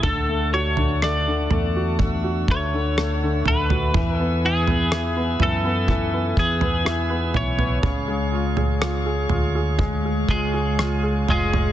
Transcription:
Already playing: A3
0.03 D2 D3 D4 A4 F#5 A5, kick, floor tom
0.29 A3
0.53 F#4 C#5
0.77 D3, floor tom
1.02 A3 D5, cross-stick
1.28 D3
1.51 E2 A3, floor tom
1.76 F#4
1.99 A3 E6, kick, floor tom
2.24 F#4
2.48 D2 A3 C#5, kick
2.74 D3
2.98 A3, cross-stick
3.23 D3
3.46 D2 A3 B4, floor tom
3.70 F#4, floor tom
3.93 E3 B4 E5 G#5 E6, kick, floor tom
4.18 B3 A4
4.45 E3 G#4
4.67 B3, floor tom
4.92 E3, cross-stick
5.16 B3
5.40 F#2 E3 A4, floor tom
5.65 B3
5.88 E3, kick, floor tom
6.13 B3
6.37 E2 E3 G#4, kick
6.61 B3, floor tom
6.85 E3, cross-stick
7.10 B3
7.34 B1 E3 C#5, floor tom
7.59 B3, floor tom
7.82 C#2 C#3 G#4 C#5 F5 C#6, kick, floor tom
8.08 G#3
8.32 F4
8.57 G#4, floor tom
8.81 F4, cross-stick
9.06 G#4
9.29 D2 F4, floor tom
9.55 G#4
9.79 G#3, kick, floor tom
10.05 G#4
10.29 C#2 G#3 F4 G#4, kick
10.54 G#4
10.79 F4, cross-stick
11.03 G#4
11.28 F1 G#3 F4 G#4, floor tom
11.53 G#4, floor tom

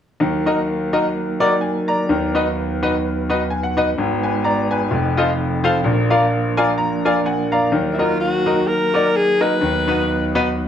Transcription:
0.20 D#2 D#3 F#3 A#3 D#4 A#4
0.46 D#4 F#4 A#4 D#5
0.93 D#4 F#4 A#4 D#5
1.40 D#4 F#4 A#4 D5
1.61 G#5
1.88 D5 A#5
2.09 D#2 D#3 B3 B4
2.35 D#4 F#4 B4 D#5
2.83 D#4 F#4 B4 D#5
3.30 D#4 F#4 B4 D#5
3.50 G#5
3.63 F#5
3.77 D#4 F#4 B4 D#5
3.98 G#1 G#2 G#3 B4
4.23 B4 G#5
4.44 D5 A#5
4.71 B4 G#5
4.91 F1 F2 F3 C4 A4
5.17 F4 A4 C5 D#5
5.64 F4 A4 C5 F5
5.84 A#1 A#2 A#3 D4 A#4
6.10 F4 A#4 D5 F5
6.57 F4 A#4 D5 G#5
6.78 A#5
7.05 F4 A#4 D5 G#5
7.26 F#5 G#5
7.52 D5 F5 A#5
7.72 D#2 D#3 F#3 A#3 D#4 A#4
7.93 E4
7.99 D#4 F4 F#4 A#4 D#5
8.20 F#4
8.46 D#4 F#4 A#4 D#5
8.67 A#4
8.94 D#4 F#4 A#4 D5
9.16 G#4
9.41 D#4 F#4 A#4 B4 D#5
9.61 D#2 D#3 B3 D#5
9.87 B3 D#4 F#4 B4
10.35 B3 D#4 F#4 B4

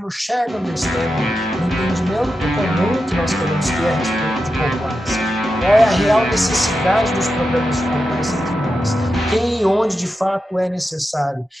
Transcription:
0.47 snare
0.65 snare
0.82 E1 E2 G4 B4 E5, kick, snare, ride
1.00 ride
1.17 A1 A2, snare, ride
1.36 ride
1.53 E1 E2, snare, ride
1.71 C2 C3, kick, ride
1.89 E1 E2, snare, ride
2.06 E1 E2, ride
2.24 kick, snare, ride
2.41 D2 D3, kick, ride
2.58 F#1 F#2, snare, ride
2.77 ride
2.94 muted overdriven electric guitar stroke, muted picked electric bass stroke, snare, ride
3.11 E1 E2, kick, ride
3.29 G1 G2, snare, ride
3.47 ride
3.64 E1 E2 G4 B4, kick, snare, crash
3.69 E5
3.82 ride
3.99 A1 A2, snare, ride
4.18 ride
4.36 E1 E2, snare, ride
4.54 C2 C3, kick, ride
4.72 E1 E2, snare, ride
4.89 E1 E2, ride
5.08 A1 A2, kick, snare, ride
5.25 ride
5.43 snare, ride
5.61 C2 C3, kick, ride
5.79 E1 E2, snare, ride
5.96 D2 D3, kick, ride
6.13 B1 B2, snare, ride
6.32 F#1 F#2, kick, ride
6.49 E1 E2 B2 E3 G3 B3 G4 B4 E5, kick, crash
6.67 kick, crash
6.85 crash
7.03 kick, crash
7.20 crash
7.38 kick, crash
7.56 crash
7.74 kick, crash
7.92 crash
8.10 snare
8.28 high tom
8.46 high tom
8.64 mid tom
8.82 mid tom
9.00 floor tom
9.13 E1 E2 B2 E3 G3 B3 G4 B4 E5, kick, snare, crash
9.18 G4

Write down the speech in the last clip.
no shared understanding, no entendimento comum que nós queremos ter a respeito de compliance. Qual é a real necessidade dos programas de compliance entre nós? Quem e onde de fato é necessário?